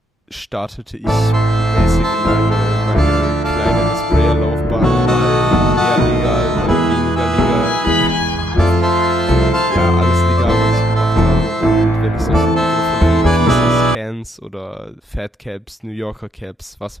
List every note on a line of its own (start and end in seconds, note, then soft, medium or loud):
1.04 1.74 A1 medium
1.04 1.74 A2 medium
1.04 1.73 E3 medium
1.04 1.74 A3 medium
1.04 1.74 C4 medium
1.04 1.75 A4 medium
1.04 1.18 D5 medium
1.08 1.32 A4 medium
1.33 2.22 A4 medium
1.33 2.02 C5 medium
1.33 1.99 E5 medium
1.76 1.97 E1 medium
1.76 1.98 E1 medium
1.76 1.97 E2 medium
1.76 1.97 E3 medium
1.76 1.97 A3 medium
1.76 1.97 C4 medium
1.76 1.97 A4 medium
2.03 2.49 C5 medium
2.03 2.50 E5 medium
2.03 2.14 A5 medium
2.23 2.92 A1 medium
2.23 2.92 A2 medium
2.23 2.91 E3 medium
2.23 2.92 A3 medium
2.23 2.92 C4 medium
2.23 2.93 A4 medium
2.27 2.37 F5 medium
2.50 2.93 A4 soft
2.50 2.93 C5 soft
2.50 2.83 E5 medium
2.87 2.92 E5 medium
2.93 3.62 D2 medium
2.93 3.63 D2 medium
2.93 3.62 D3 medium
2.93 3.61 F3 medium
2.93 3.62 A3 medium
2.93 3.62 D4 medium
2.93 3.42 A4 medium
2.97 3.63 A4 medium
2.97 3.43 D5 medium
2.97 3.21 F5 medium
3.22 3.43 E5 medium
3.44 4.32 A4 soft
3.44 4.32 D5 medium
3.44 4.09 F5 medium
3.65 3.85 A1 medium
3.65 3.85 A2 medium
3.65 3.85 F3 medium
3.65 3.85 A3 medium
3.65 3.85 D4 medium
3.65 3.85 A4 medium
4.10 4.78 D2 medium
4.10 4.64 D2 medium
4.10 4.78 D3 medium
4.10 4.77 F3 medium
4.10 4.78 A3 medium
4.10 4.79 D4 medium
4.14 4.79 A4 medium
4.64 4.70 G#1 soft
4.70 4.76 A1 soft
4.76 4.82 A#1 medium
4.80 5.49 B1 medium
4.80 5.49 B2 medium
4.80 5.48 D#3 medium
4.80 5.48 A3 medium
4.80 5.49 B3 medium
4.80 5.05 F#4 medium
4.80 5.50 F#4 medium
4.80 5.05 A4 medium
4.80 5.05 C#5 medium
5.07 5.95 F#4 medium
5.07 5.96 A4 medium
5.07 5.73 D#5 medium
5.51 5.72 F#1 medium
5.51 5.71 F#2 medium
5.51 5.71 D#3 medium
5.51 5.71 A3 medium
5.51 5.71 B3 medium
5.51 5.72 F#4 medium
5.77 6.65 D#5 medium
5.77 5.99 F#5 medium
5.77 5.98 A5 medium
5.96 6.65 B1 medium
5.96 6.51 B1 medium
5.96 6.64 B2 medium
5.96 6.64 D#3 medium
5.96 6.64 A3 medium
5.96 6.65 B3 medium
5.96 6.66 F#4 medium
6.00 6.10 F#5 medium
6.24 6.66 A4 medium
6.24 6.59 E5 medium
6.50 6.57 C#2 soft
6.57 6.63 D2 soft
6.57 6.62 D2 soft
6.57 6.63 F#5 medium
6.63 6.68 D#2 medium
6.63 6.69 D#2 medium
6.68 7.36 E2 medium
6.68 7.36 E3 medium
6.68 7.35 G#3 medium
6.68 7.36 B3 medium
6.68 7.14 G#4 medium
6.68 7.37 G#4 medium
6.68 7.15 B4 medium
6.68 6.92 E5 medium
6.90 7.01 G#5 medium
7.16 8.07 G#4 soft
7.16 8.07 B4 soft
7.16 7.83 E5 medium
7.38 7.59 B1 medium
7.38 7.59 B2 medium
7.38 7.59 E3 medium
7.38 7.59 G#3 medium
7.38 7.59 B3 medium
7.38 7.59 G#4 medium
7.63 7.85 G#5 medium
7.84 8.54 E2 medium
7.84 8.54 E3 medium
7.84 8.53 G#3 soft
7.84 8.54 B3 soft
7.84 8.55 G#4 medium
7.84 8.09 B5 medium
8.11 8.44 G#5 medium
8.55 9.25 F2 medium
8.55 9.25 F3 medium
8.55 9.24 A3 medium
8.55 9.25 C4 medium
8.55 9.49 F4 medium
8.55 8.80 A4 medium
8.59 9.26 A4 medium
8.59 8.69 D5 medium
8.82 9.72 A4 medium
8.82 9.52 C5 medium
8.82 9.49 E5 medium
9.28 9.48 C2 medium
9.28 9.49 C2 medium
9.28 9.48 C3 medium
9.28 9.48 F3 medium
9.28 9.48 A3 medium
9.28 9.48 C4 medium
9.28 9.49 A4 medium
9.53 9.99 C5 medium
9.53 9.77 F5 medium
9.53 9.70 A5 medium
9.71 9.75 F3 medium
9.71 10.43 A3 medium
9.71 9.76 G#5 medium
9.75 10.43 F2 medium
9.75 10.43 F3 medium
9.75 10.43 C4 medium
9.75 10.44 A4 medium
9.75 9.88 F5 medium
10.00 10.44 A4 soft
10.00 10.44 C5 medium
10.00 10.37 E5 medium
10.37 10.42 D5 medium
10.44 11.13 A1 medium
10.44 11.14 A1 medium
10.44 11.13 A2 medium
10.44 11.12 E3 medium
10.44 11.13 A3 medium
10.44 11.13 C4 medium
10.48 11.14 A4 medium
10.48 10.94 A4 medium
10.48 10.93 C5 medium
10.48 10.70 E5 medium
10.72 10.82 D5 medium
10.95 11.83 A4 medium
10.95 11.83 C5 medium
10.95 11.61 E5 medium
11.16 11.36 E1 medium
11.16 11.37 E1 medium
11.16 11.36 E2 medium
11.16 11.36 E3 medium
11.16 11.36 A3 medium
11.16 11.36 C4 medium
11.16 11.36 A4 medium
11.60 12.29 A1 medium
11.60 12.14 A1 medium
11.60 12.29 A2 medium
11.60 12.28 E3 medium
11.60 12.29 A3 medium
11.60 12.29 C4 medium
11.64 12.30 A4 medium
12.14 12.21 C#2 soft
12.14 12.20 C#2 soft
12.20 12.26 D2 medium
12.20 12.27 D2 medium
12.26 12.32 D#2 medium
12.26 12.31 E3 medium
12.31 12.98 E2 medium
12.31 12.98 E3 medium
12.31 12.98 A3 medium
12.31 12.99 C4 medium
12.31 12.54 A4 medium
12.31 12.99 A4 medium
12.31 12.44 D5 medium
12.55 13.21 A4 soft
12.55 13.21 C5 medium
12.55 13.28 E5 medium
13.01 13.21 E2 medium
13.01 13.21 E3 medium
13.01 13.21 A3 medium
13.01 13.21 C4 medium
13.01 13.21 A4 medium
13.23 13.44 E2 medium
13.23 13.44 E3 medium
13.23 13.44 B3 medium
13.23 13.44 D4 medium
13.23 13.44 G#4 medium
13.23 13.47 B4 medium
13.23 13.95 D5 medium
13.23 13.36 G#5 medium
13.45 13.95 B1 medium
13.45 13.95 B2 medium
13.45 13.95 E3 medium
13.45 13.95 B3 medium
13.45 13.95 D4 medium
13.45 13.95 G#4 medium
13.45 13.95 B4 medium
13.45 13.91 E5 medium